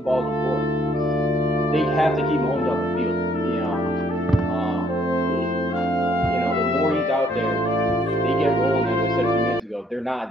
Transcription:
<<
  \new Staff \with { instrumentName = "Trumpet section" } { \time 3/4 \key d \minor \tempo 4 = 76 a'4 d''4 c''8 bes'8 | a'8 bes'8 a'8 g'8 a'4 | c''4 f''4 e''8 d''8 | c''8 d''8 c''8 bes'8 c''8 d''8 | }
  \new Staff \with { instrumentName = "Euphonium" } { \time 3/4 \key d \minor f'8 e'8 f'4 g'4 | f'4 e'4 d'4 | c'8 e'8 d'8 c'8 g'8 r8 | f'4 g'4 f'4 | }
  \new Staff \with { instrumentName = "Flugelhorn" } { \time 3/4 \key d \minor f'4 f'2 | d'4 d'4 d'4 | c'4 c'4. r8 | f'4 f'4 f'4 | }
  \new Staff \with { instrumentName = "Trombone" } { \time 3/4 \key d \minor a4 a2 | a4 a4 a4 | a4 a4. r8 | a4 a4 a4 | }
  \new Staff \with { instrumentName = "Tuba" } { \clef bass \time 3/4 \key d \minor d,2. | f,2.~ | f,2~ f,8 r8 | a,,2. | }
>>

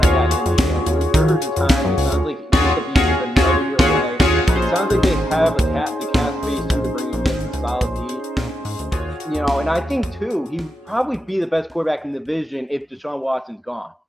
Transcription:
<<
  \new Staff \with { instrumentName = "Analog polysynth" } { \time 4/4 \key bes \minor \tempo 4 = 108 <f' ges' aes' des''>1 | r8 <f' ges' aes' des''>8 r16 <f' ges' aes' des''>8 r16 <f' ges' aes' des''>8 r16 <f' ges' aes' des''>8 r16 <f' ges' aes' des''>8 | <des' ees' aes' ces'' c''>1~ | <des' ees' aes' ces'' c''>1 |
<f' ges' aes' des''>1~ | <f' ges' aes' des''>1 | }
  \new Staff \with { instrumentName = "Analog synth bass" } { \clef bass \time 4/4 \key bes \minor ees,8. f,16 ees,8 ees,8 ees8 r16 f,16 r16 ges,16 des,16 d,16 | r8 ees,8 r16 ees,8 r16 ees,8 r16 ees,8 r16 ees,8 | bes,,8 r16 bes,,16 aes,,8 bes,,8 ees,8 r8 bes,16 r16 des,16 a,,16 | bes,,8 r16 bes,,16 aes,,8 des,8 bes,,8 r8 bes,16 r16 aes,16 d,16 |
ees,8 r16 ees,16 des,8 ees,8 f,8 r8 ees16 r16 ges,16 d,16 | ees,8 r16 ees,16 des,8 f,8 ees,8 r8 ees16 r16 bes,16 d,16 | }
  \new DrumStaff \with { instrumentName = "Drums" } \drummode { \time 4/4 <hh bd>8 hh16 hh16 <hh bd sn>8 hh16 hh16 <hh bd>16 hh16 hh16 hh16 <hh bd sn>8 hho16 hh16 | r8 <cymc bd sn>8 r16 <bd sn>8. <bd sn>8. <bd sn>16 r8 <cymc bd sn>8 | <hh bd>16 hh16 hh16 hh16 <bd sn>8 hh16 hh16 <hh bd>8 hh16 hh16 <bd sn>8 hho16 hh16 | <hh bd>16 hh16 hh16 hh16 <bd sn>16 hh16 hh16 hh16 <hh bd>16 hh16 hh16 hh16 <bd sn>8 hho16 hh16 |
<hh bd>8 hh16 hh16 <bd sn>8 hh16 hh16 <hh bd>8 hh16 hh16 <bd sn>8 hho16 hh16 | <hh bd>16 hh16 hh16 hh16 <bd sn>16 hh16 hh16 hh16 <hh bd>8 hh16 hh16 <hc bd>16 hc16 hc16 hc16 | }
>>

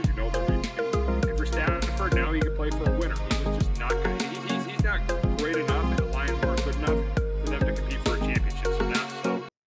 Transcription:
<<
  \new Staff \with { instrumentName = "Synth pluck" } { \time 4/4 \key f \phrygian \tempo 4 = 101 r8 c''16 r8 bes'16 aes'16 r16 bes'16 r8 c''16 r8 bes'16 r16 | bes'16 r8 c''16 r8 aes'16 r8. bes'16 r4 r16 | r8 c''16 r8 bes'16 aes'16 r16 bes'16 r8 c''16 r8 bes'16 r16 | bes'16 r8 c''16 r8 aes'16 r8. bes'16 r4 r16 | }
  \new Staff \with { instrumentName = "Synth stab" } { \time 4/4 \key f \phrygian r8 <f' aes'>16 <f aes c' f' aes'>16 r8 <f' aes'>16 <f aes c' f' bes'>16 r8 <f' bes'>16 <f bes des' f' bes'>16 r8 <f bes des' f' c''>16 r16 | r8 <ees' aes'>16 <ees aes c' ees' aes'>16 r8 <ees' aes'>16 <ees aes c' ees' aes'>16 r8 <ges' bes'>16 <ges bes des' ges' bes'>16 r8 <ges bes des' ges' des''>16 r16 | r8 <f' aes'>16 <f aes c' f' aes'>16 r8 <f' aes'>16 <f aes c' f' aes'>16 r8 <f' bes'>16 <f bes des' f' c''>16 r8 <f bes des' f' bes'>16 r16 | r8 <ees' aes'>16 <ees aes c' ees' aes'>16 r8 <ees' f'>16 <ees aes c' ees' aes'>16 r8 <ges' bes'>16 <ges bes des' ges' bes'>16 r8 <ges bes des' ges' bes'>16 r16 | }
  \new Staff \with { instrumentName = "String section" } { \clef bass \time 4/4 \key f \phrygian << { f'2 f'2 | ees'2 ges'2 | f'1 | ees'2 ges'2 | } \\ { <c aes>2 <des bes>2 | <c aes>2 <des bes>2 | <c aes>2 <des bes>2 | <c aes>2 <des bes>2 | } >> }
  \new Staff \with { instrumentName = "808-style bass" } { \clef bass \time 4/4 \key f \phrygian f,,8. f,,16 r8 c,8 bes,,8. bes,,8. aes,,8 | aes,,8. aes,,8. aes,,8 ges,,4 r4 | f,,8. f,,16 r8 c,8 bes,,8. bes,,8. aes,,8 | aes,,8. aes,,8. aes,,8 ges,,4 r4 | }
  \new DrumStaff \with { instrumentName = "Drums" } \drummode { \time 4/4 <hh bd>8 hh16 bd16 <hh sn>8 hh8 <hh bd>16 hh16 hh16 <bd ss>16 <hh ss sn>16 hh16 <hh bd>8 | <hh bd>8 hh16 bd16 hh16 hh16 <hh ss sn>8 <hh bd>16 hh16 hh16 ss16 <hh ss sn>16 hh16 hh8 | <hh bd>8 hh16 bd16 <hh sn>16 hh16 hh8 <hh bd>16 hh16 hh16 ss16 <hh ss sn>16 hh16 hh8 | <hh bd>8 hh16 bd16 hh16 hh16 <hh ss sn>8 <hh bd>16 hh16 hh16 ss16 <hh ss sn>16 hh16 hh8 | }
>>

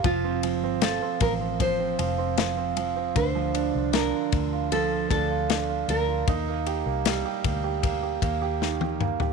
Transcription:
<<
  \new Staff \with { instrumentName = "Nylon-string guitar" } { \time 4/4 \key d \phrygian \tempo 4 = 77 f'4 a'8 bes'8 c''4. r8 | c''4 bes'4 a'8 a'4 bes'8~ | bes'2. r4 | }
  \new Staff \with { instrumentName = "Grand piano" } { \time 4/4 \key d \phrygian f16 c'16 f16 c'16 f16 c'16 f16 c'16 f16 c'16 f16 c'16 f16 c'16 f16 c'16 | d16 f16 d'16 f'16 d'16 f'8 f'16 f16 f'16 d'16 f'16 d'16 f'8 f'16 | ees'16 bes16 g'16 bes16 g16 g'16 bes16 g'16 bes16 g'16 bes16 g'16 ees16 g'16 bes16 g'16 | }
  \new Staff \with { instrumentName = "Fingered electric bass" } { \clef bass \time 4/4 \key d \phrygian f,,8. g,,8 r16 a,,4 f,,4. | d,8. c,8 r16 d,4 d,4 d,8 | ees,8. c,8 r16 d,4 ees,4. | }
  \new DrumStaff \with { instrumentName = "Drums" } \drummode { \time 4/4 <bd cymr>8 cymr8 <cymr sn>8 <bd cymr>8 <bd cymr>8 cymr8 <cymr sn>8 cymr8 | <bd cymr>8 cymr8 <cymr sn>8 <bd cymr>8 cymr8 <bd cymr>8 <cymr sn>8 cymr8 | <bd cymr>8 cymr8 <cymr sn>8 <bd cymr>8 <bd cymr>8 <bd cymr>8 sn16 tommh16 toml16 tomfh16 | }
>>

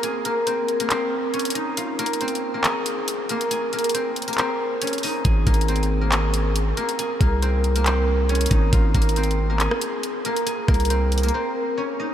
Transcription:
<<
  \new Staff \with { instrumentName = "Guzheng" } { \time 4/4 \key f \minor \tempo 4 = 138 <aes' aes''>8 <bes bes'>8 <c' c''>8. <bes bes'>16 <c' c''>4 <des' des''>8 <ees' ees''>8 | <f' f''>8 <bes bes'>8 <c' c''>8. <bes bes'>16 <aes' aes''>4. <bes bes'>8 | <aes' aes''>8 <bes bes'>8 <c' c''>8. <bes bes'>16 <c' c''>4 <des' des''>8 <ees' ees''>8 | <aes' aes''>8 <bes bes'>8 <c' c''>8. <bes bes'>16 <aes' aes''>4. <bes bes'>8 |
<aes' aes''>8 <bes bes'>8 <c' c''>8. <bes bes'>16 <c' c''>4 <des' des''>8 <ees' ees''>8 | <f' f''>8 <bes bes'>8 <c' c''>8. <bes bes'>16 <aes' aes''>4. <bes bes'>8 | <aes' aes''>8 <bes bes'>8 <c' c''>8. <bes bes'>16 <c' c''>4 <des' des''>8 <ees' ees''>8 | }
  \new Staff \with { instrumentName = "808-style bass" } { \clef bass \time 4/4 \key f \minor r1 | r1 | r1 | aes,,8 aes,,2. r8 |
r8 c,2. aes,,8 | aes,,8 aes,,4.~ aes,,16 r4. r16 | r8 c,4. r2 | }
  \new DrumStaff \with { instrumentName = "Drums" } \drummode { \time 4/4 hh8 hh8 hh8 hh16 hh16 <hc hh>4 hh32 hh32 hh32 hh32 hh8 | \tuplet 3/2 { hh16 r16 r16 hh16 hh16 hh16 hh16 hh16 hh16 r16 r16 r16 } <hc hh>8 hh8 hh8 hh16 hh16 | hh8 hh32 hh32 hh32 hh32 hh8 hh32 hh32 hh32 hh32 <hc hh>4 hh32 hh32 hh32 hh32 hho8 | \tuplet 3/2 { <hh bd>16 r16 r16 <hh bd>16 hh16 hh16 hh16 hh16 hh16 r16 r16 r16 } <hc hh>8 hh8 hh8 hh16 hh16 |
hh8 <hh bd>8 hh8 hh16 hh16 <hc hh>4 hh32 hh32 hh32 hh32 <hh bd>8 | \tuplet 3/2 { <hh bd>16 r16 r16 <hh bd>16 hh16 hh16 hh16 hh16 hh16 r16 r16 r16 } <hc hh>16 ss16 hh8 hh8 hh16 hh16 | hh8 <hh bd ss>32 hh32 hh32 hh32 hh8 hh32 hh32 hh32 hh32 r4 r4 | }
>>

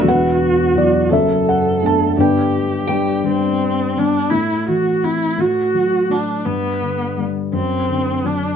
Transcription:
<<
  \new Staff \with { instrumentName = "Steel-string acoustic guitar" } { \time 6/8 \key a \dorian \tempo 4. = 56 e''8 r2 r8 | r4 g''4~ g''16 r8. | r2. | r2. | }
  \new Staff \with { instrumentName = "Viola" } { \time 6/8 \key a \dorian fis'4. a'4. | g'4. c'4 d'8 | e'8 fis'8 e'8 fis'4 d'8 | b4 r8 c'4 d'8 | }
  \new Staff \with { instrumentName = "Felt piano" } { \time 6/8 \key a \dorian << { fis''4 d''8 e''8 fis''8 a''8 | g''2~ g''8 r8 | r2. | r2. | } \\ { b'4. a'4. | b'2~ b'8 r8 | r2. | r2. | } >> }
  \new Staff \with { instrumentName = "Felt piano" } { \clef bass \time 6/8 \key a \dorian <e,, e,>4 <fis b e'>8 <fis,, fis,>4 <a b d'>8 | <g,, g,>4 <g d' b'>8 <g d'>4 <g b d'>8 | a,8 e8 c'8 a,8 fis8 a,8 | g,8 d8 g8 fis,8 d8 fis8 | }
>>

